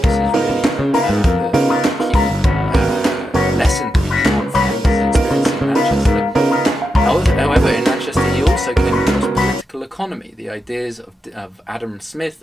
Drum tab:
HH |xoxoxoxo|xoxoxoxo|xoxoxoxo|xoxoxoxo|
CP |--x---x-|--x---x-|--x---x-|--x---x-|
SD |--o---o-|--o---o-|--o---o-|--o---o-|
BD |o---o--o|oo--oo--|oo--o--o|oo--oo--|